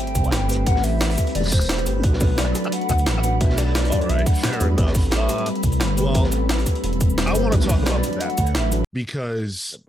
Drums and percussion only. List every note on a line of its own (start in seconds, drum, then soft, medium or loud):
0.07 closed hi-hat soft
0.15 kick medium
0.15 closed hi-hat medium
0.15 shaker medium
0.24 closed hi-hat soft
0.24 shaker soft
0.31 snare loud
0.31 closed hi-hat medium
0.31 closed hi-hat loud
0.49 closed hi-hat medium
0.49 open hi-hat medium
0.49 shaker medium
0.66 kick loud
0.66 closed hi-hat medium
0.66 closed hi-hat loud
0.76 snare soft
0.84 closed hi-hat medium
0.84 shaker medium
1.01 snare loud
1.01 closed hi-hat medium
1.10 snare soft
1.18 kick medium
1.18 closed hi-hat medium
1.18 open hi-hat medium
1.18 shaker medium
1.27 closed hi-hat soft
1.35 closed hi-hat medium
1.44 closed hi-hat soft
1.52 kick loud
1.52 closed hi-hat medium
1.52 shaker medium
1.61 shaker soft
1.69 snare loud
1.69 closed hi-hat loud
1.69 closed hi-hat medium
1.78 snare soft
1.86 closed hi-hat medium
1.86 open hi-hat medium
1.86 shaker medium
2.03 kick loud
2.03 closed hi-hat medium
2.13 snare medium
2.21 kick loud
2.21 closed hi-hat medium
2.21 open hi-hat medium
2.21 shaker medium
2.38 snare loud
2.38 closed hi-hat medium
2.55 snare soft
2.55 closed hi-hat medium
2.55 open hi-hat medium
2.55 shaker medium
2.64 closed hi-hat soft
2.72 closed hi-hat medium
2.72 closed hi-hat loud
2.81 closed hi-hat soft
2.89 kick medium
2.89 closed hi-hat medium
2.89 shaker medium
2.98 closed hi-hat soft
2.98 shaker soft
3.06 snare loud
3.06 closed hi-hat medium
3.23 closed hi-hat medium
3.23 open hi-hat medium
3.23 shaker medium
3.40 kick loud
3.40 closed hi-hat medium
3.50 snare soft
3.58 snare medium
3.58 closed hi-hat medium
3.58 shaker medium
3.75 snare loud
3.75 closed hi-hat medium
3.84 snare soft
3.92 kick medium
3.92 closed hi-hat medium
3.92 open hi-hat medium
3.92 shaker medium
4.01 closed hi-hat soft
4.09 closed hi-hat medium
4.19 closed hi-hat soft
4.26 kick loud
4.26 closed hi-hat medium
4.26 shaker medium
4.36 shaker soft
4.43 snare loud
4.43 closed hi-hat medium
4.53 snare soft
4.60 closed hi-hat medium
4.60 open hi-hat medium
4.60 shaker medium
4.78 kick loud
4.78 closed hi-hat medium
4.87 snare medium
4.95 kick loud
4.95 closed hi-hat medium
4.95 open hi-hat medium
4.95 shaker medium
5.11 snare loud
5.11 closed hi-hat medium
5.29 snare soft
5.29 closed hi-hat medium
5.29 open hi-hat medium
5.29 shaker medium
5.38 closed hi-hat soft
5.46 closed hi-hat medium
5.55 closed hi-hat soft
5.63 kick medium
5.63 closed hi-hat medium
5.63 shaker medium
5.72 closed hi-hat soft
5.72 shaker soft
5.80 snare loud
5.80 closed hi-hat medium
5.97 closed hi-hat medium
5.97 open hi-hat medium
5.97 shaker medium
6.14 kick loud
6.14 closed hi-hat medium
6.24 snare soft
6.32 closed hi-hat medium
6.32 shaker medium
6.49 snare loud
6.49 closed hi-hat medium
6.58 snare soft
6.66 kick medium
6.66 closed hi-hat medium
6.66 open hi-hat medium
6.66 shaker medium
6.75 closed hi-hat soft
6.84 closed hi-hat medium
6.93 closed hi-hat soft
7.00 kick loud
7.00 closed hi-hat medium
7.00 shaker medium
7.10 shaker soft
7.18 snare loud
7.18 closed hi-hat medium
7.27 snare soft
7.35 closed hi-hat medium
7.35 open hi-hat medium
7.35 shaker medium
7.52 kick loud
7.52 closed hi-hat loud
7.52 closed hi-hat medium
7.61 snare medium
7.69 kick loud
7.69 closed hi-hat medium
7.69 open hi-hat medium
7.69 shaker medium
7.86 snare loud
7.86 closed hi-hat medium
8.04 closed hi-hat medium
8.04 open hi-hat medium
8.04 shaker medium
8.13 closed hi-hat soft
8.20 closed hi-hat medium
8.30 closed hi-hat soft
8.38 kick medium
8.38 closed hi-hat medium
8.38 shaker medium
8.47 closed hi-hat soft
8.47 shaker soft
8.55 snare loud
8.55 closed hi-hat medium
8.72 closed hi-hat medium
8.72 open hi-hat medium
8.72 shaker medium